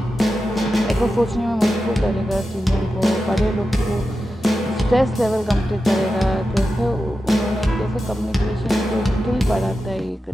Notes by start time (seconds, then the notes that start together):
0.19 snare, open hi-hat
0.56 snare
0.74 snare
0.90 kick, open hi-hat
1.61 snare, open hi-hat
1.96 kick
2.31 open hi-hat
2.67 kick
3.02 snare, open hi-hat
3.38 kick
3.73 kick, open hi-hat
4.44 snare, open hi-hat
4.80 kick
5.15 open hi-hat
5.50 kick
5.85 snare, open hi-hat
6.21 kick
6.57 kick, open hi-hat
7.27 snare, open hi-hat
7.63 kick
7.99 open hi-hat
8.34 kick
8.69 snare, open hi-hat
9.06 kick
9.41 kick, open hi-hat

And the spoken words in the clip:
ऐसा सोचने में मजबूर करेगा, चिल्ड्रन को, पढ़े लोग को स्ट्रेस लेवल कमते करेगा, कैसे उन्होंने, कैसे कम्युनिकेशन को स्किल बढ़ाता है ये